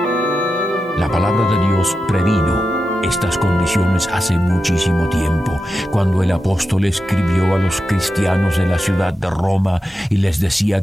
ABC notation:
X:1
M:6/8
L:1/16
Q:3/8=53
K:C
V:1 name="Flute"
e'4 d'2 c'4 b2 | d'4 c'2 b4 a2 | b8- b2 z2 | c12 |]
V:2 name="Oboe"
d6 e6 | f12 | g8- g z3 | E4 A2 G4 F2 |]
V:3 name="Clarinet"
F6 E6 | F8- F2 z2 | G8- G2 z2 | E6 D6 |]
V:4 name="French horn" clef=bass
B,, D, F, G, F, D, G,, C, E, G, E, C, | C, F, A, C A, F, C, F, A, C A, F, | D, G, B, D B, G, D, G, B, D B, G, | G,12 |]
V:5 name="Bassoon" clef=bass
B,,6 C,6 | A,,6 A,,6 | G,,6 D,,6 | C,6 B,,6 |]